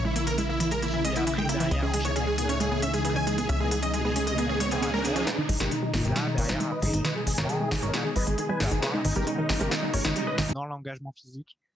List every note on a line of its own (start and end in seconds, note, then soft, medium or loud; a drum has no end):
0.00 1.69 A#1 medium
0.00 5.23 C#3 medium
0.00 5.23 E3 medium
0.00 1.68 A#3 medium
0.00 1.68 E4 medium
0.05 0.15 G#3 medium
0.05 0.14 E4 medium
0.16 0.23 A#3 medium
0.16 0.25 E4 medium
0.16 closed hi-hat medium
0.27 0.34 E3 medium
0.27 0.36 A#4 medium
0.27 closed hi-hat medium
0.38 0.49 G#3 medium
0.38 0.48 E4 medium
0.38 closed hi-hat medium
0.49 0.56 A#3 medium
0.49 0.59 E4 medium
0.60 0.67 E3 medium
0.60 0.70 E4 medium
0.60 closed hi-hat medium
0.71 0.82 G#3 medium
0.71 0.81 A#4 medium
0.71 closed hi-hat medium
0.82 0.90 A#3 medium
0.82 0.92 E4 medium
0.82 closed hi-hat medium
0.94 1.01 E3 medium
0.94 1.03 E4 medium
1.05 1.15 G#3 medium
1.05 1.14 D#5 medium
1.05 closed hi-hat medium
1.16 1.23 A#3 medium
1.16 1.25 E4 medium
1.16 closed hi-hat medium
1.27 1.34 E3 medium
1.27 1.36 E4 medium
1.27 closed hi-hat medium
1.38 1.49 G#3 medium
1.38 1.48 G5 medium
1.49 1.56 A#3 medium
1.49 1.59 E4 medium
1.49 closed hi-hat medium
1.60 1.67 E3 medium
1.60 1.70 E4 medium
1.60 closed hi-hat medium
1.71 3.47 C#2 medium
1.71 5.23 G#3 medium
1.71 1.82 B3 medium
1.71 5.23 D#4 medium
1.71 1.81 D#5 medium
1.71 closed hi-hat medium
1.71 riser medium
1.82 1.89 C#4 medium
1.82 1.92 G#4 medium
1.94 2.01 G#3 medium
1.94 2.03 G#4 medium
1.94 closed hi-hat medium
2.05 2.15 B3 medium
2.05 2.14 C#5 medium
2.05 closed hi-hat medium
2.16 2.23 C#4 medium
2.16 2.25 G#4 medium
2.16 closed hi-hat medium
2.27 2.34 G#3 medium
2.27 2.36 G#4 medium
2.38 2.49 B3 medium
2.38 2.48 G#4 medium
2.38 closed hi-hat medium
2.49 2.56 C#4 medium
2.49 2.59 C#5 medium
2.49 closed hi-hat medium
2.60 2.67 G#3 medium
2.60 2.70 G#4 medium
2.60 closed hi-hat medium
2.71 2.82 B3 medium
2.71 2.81 G#4 medium
2.82 2.90 C#4 medium
2.82 2.92 E5 medium
2.82 closed hi-hat medium
2.94 3.01 G#3 medium
2.94 3.03 G#4 medium
2.94 closed hi-hat medium
3.05 3.15 B3 medium
3.05 3.14 G#4 medium
3.05 closed hi-hat medium
3.16 3.23 C#4 medium
3.16 3.25 G#5 medium
3.27 3.34 G#3 medium
3.27 3.36 G#4 medium
3.27 closed hi-hat medium
3.38 3.49 B3 medium
3.38 3.48 G#4 medium
3.38 closed hi-hat medium
3.49 5.25 C#2 medium
3.49 3.56 C#4 medium
3.49 3.59 E5 loud
3.49 closed hi-hat medium
3.60 3.67 G#3 medium
3.60 3.70 G#4 medium
3.71 3.82 B3 medium
3.71 3.81 G#4 medium
3.71 closed hi-hat medium
3.83 3.90 C#4 medium
3.83 3.92 D#5 medium
3.83 closed hi-hat medium
3.94 4.01 G#3 medium
3.94 4.03 G#4 medium
3.94 closed hi-hat medium
4.05 4.15 B3 medium
4.05 4.14 G#4 medium
4.16 4.23 C#4 medium
4.16 4.25 G#4 medium
4.16 closed hi-hat medium
4.27 4.34 G#3 medium
4.27 4.36 D#5 medium
4.27 closed hi-hat medium
4.38 4.49 B3 medium
4.38 4.48 G#4 medium
4.38 closed hi-hat medium
4.49 4.56 C#4 medium
4.49 4.59 G#4 medium
4.60 4.67 G#3 medium
4.60 4.70 C#5 medium
4.60 closed hi-hat medium
4.71 4.82 B3 medium
4.71 4.81 G#4 medium
4.71 closed hi-hat medium
4.82 4.90 C#4 medium
4.82 4.92 G#4 medium
4.82 closed hi-hat medium
4.94 5.01 G#3 medium
4.94 5.03 A#4 medium
5.05 5.15 B3 medium
5.05 5.14 G#4 medium
5.05 closed hi-hat medium
5.16 5.23 C#4 medium
5.16 5.25 G#4 medium
5.16 closed hi-hat medium
5.27 10.53 B2 medium
5.27 10.53 D#3 medium
5.27 10.53 G#3 medium
5.27 5.34 G#3 medium
5.27 8.79 D#4 medium
5.27 5.36 G#4 medium
5.27 5.36 B4 loud
5.27 snare soft
5.27 closed hi-hat medium
5.38 5.45 D#3 medium
5.38 5.48 D#4 medium
5.49 5.57 G#1 medium
5.49 5.60 G3 medium
5.49 5.59 D#4 medium
5.49 open hi-hat medium
5.60 5.68 G#1 medium
5.60 5.67 G#3 medium
5.60 5.70 G4 medium
5.60 5.70 A#4 medium
5.60 snare soft
5.60 closed hi-hat medium
5.71 5.78 D#3 medium
5.71 5.81 D#4 medium
5.71 closed hi-hat medium
5.82 5.93 G3 medium
5.82 5.92 D#4 medium
5.93 6.01 G#1 medium
5.93 6.01 G#3 medium
5.93 6.03 D#4 medium
5.93 snare soft
5.93 open hi-hat medium
6.05 6.13 G#1 medium
6.05 6.12 D#3 medium
6.05 6.14 G4 medium
6.05 6.14 A#4 medium
6.05 closed hi-hat medium
6.16 6.26 G3 medium
6.16 6.25 D#4 medium
6.16 snare soft
6.16 closed hi-hat medium
6.27 6.34 G#3 medium
6.27 6.37 D#4 medium
6.38 6.46 G#1 medium
6.38 6.45 D#3 medium
6.38 6.48 A#4 medium
6.38 6.48 C#5 medium
6.38 open hi-hat loud
6.49 6.57 G#1 medium
6.49 6.60 G3 medium
6.49 6.59 D#4 medium
6.49 snare soft
6.49 closed hi-hat medium
6.60 6.67 G#3 medium
6.60 6.70 D#4 medium
6.60 closed hi-hat medium
6.71 6.78 D#3 medium
6.71 6.81 B4 medium
6.71 6.81 D#5 medium
6.82 6.90 G#1 medium
6.82 6.93 G3 medium
6.82 6.92 D#4 medium
6.82 open hi-hat medium
6.93 7.01 G#1 medium
6.93 7.01 G#3 medium
6.93 7.03 D#4 medium
6.93 closed hi-hat medium
7.05 7.12 D#3 medium
7.05 7.14 B4 medium
7.05 7.14 D#5 loud
7.05 snare soft
7.05 closed hi-hat medium
7.16 7.26 G3 medium
7.16 7.25 G#4 medium
7.27 7.35 G#1 medium
7.27 7.34 G#3 medium
7.27 7.36 G#4 medium
7.27 open hi-hat loud
7.38 7.46 G#1 medium
7.38 7.45 D#3 medium
7.38 7.48 A#4 medium
7.38 7.48 C#5 medium
7.38 snare soft
7.38 closed hi-hat medium
7.49 7.60 G3 medium
7.49 7.59 G#4 medium
7.49 closed hi-hat medium
7.60 7.67 G#3 medium
7.60 7.70 G#4 medium
7.71 7.79 G#1 medium
7.71 7.78 D#3 medium
7.71 7.81 G#4 medium
7.71 snare medium
7.71 open hi-hat medium
7.82 7.90 G#1 medium
7.82 7.93 G3 medium
7.82 7.92 A#4 medium
7.82 7.92 C#5 medium
7.82 closed hi-hat medium
7.94 8.01 G#3 medium
7.94 8.03 G#4 medium
7.94 snare medium
7.94 closed hi-hat medium
8.05 8.12 D#3 medium
8.05 8.14 G#4 medium
8.16 8.24 G#1 medium
8.16 8.26 G3 medium
8.16 8.25 B4 medium
8.16 8.25 D#5 medium
8.16 open hi-hat loud
8.27 8.35 G#1 medium
8.27 8.34 G#3 medium
8.27 8.36 G#4 medium
8.27 closed hi-hat medium
8.38 8.45 D#3 medium
8.38 8.48 G#4 medium
8.38 closed hi-hat medium
8.49 8.60 G3 medium
8.49 8.59 B4 medium
8.49 8.59 G#5 medium
8.60 8.68 G#1 medium
8.60 8.67 G#3 medium
8.60 8.70 G#4 medium
8.60 snare medium
8.60 open hi-hat medium
8.71 8.79 G#1 medium
8.71 8.78 D#3 medium
8.71 8.81 G#4 medium
8.71 closed hi-hat medium
8.82 8.93 G3 medium
8.82 10.53 C#4 medium
8.82 8.92 G#4 medium
8.82 8.92 B4 loud
8.82 snare medium
8.82 closed hi-hat medium
8.94 9.01 G#3 medium
8.94 9.03 D#4 medium
9.05 9.13 G#1 medium
9.05 9.12 D#3 medium
9.05 9.14 D#4 medium
9.05 open hi-hat loud
9.16 9.24 G#1 medium
9.16 9.26 G3 medium
9.16 9.25 G4 medium
9.16 9.25 A#4 medium
9.16 closed hi-hat medium
9.27 9.34 G#3 medium
9.27 9.36 D#4 medium
9.27 closed hi-hat medium
9.38 9.45 D#3 medium
9.38 9.48 D#4 medium
9.49 9.57 G#1 medium
9.49 9.60 G3 medium
9.49 9.59 D#4 medium
9.49 snare medium
9.49 open hi-hat loud
9.60 9.68 G#1 medium
9.60 9.67 G#3 medium
9.60 9.70 G4 medium
9.60 9.70 A#4 medium
9.60 closed hi-hat medium
9.71 9.78 D#3 medium
9.71 9.81 D#4 medium
9.71 snare medium
9.71 closed hi-hat medium
9.82 9.93 G3 medium
9.82 9.92 D#4 medium
9.94 10.01 G#1 medium
9.94 10.01 G#3 medium
9.94 10.03 A#4 medium
9.94 10.03 C#5 medium
9.94 open hi-hat loud
10.05 10.13 G#1 medium
10.05 10.12 D#3 medium
10.05 10.14 D#4 medium
10.05 snare medium
10.05 closed hi-hat medium
10.16 10.26 G3 medium
10.16 10.25 D#4 medium
10.16 closed hi-hat medium
10.27 10.34 G#3 medium
10.27 10.36 B4 medium
10.27 10.36 D#5 medium
10.38 10.46 G#1 medium
10.38 10.45 D#3 medium
10.38 10.47 D#4 medium
10.38 snare medium
10.38 open hi-hat medium
10.49 10.53 G#1 medium
10.49 10.53 G3 medium
10.49 10.53 D#4 medium
10.49 closed hi-hat medium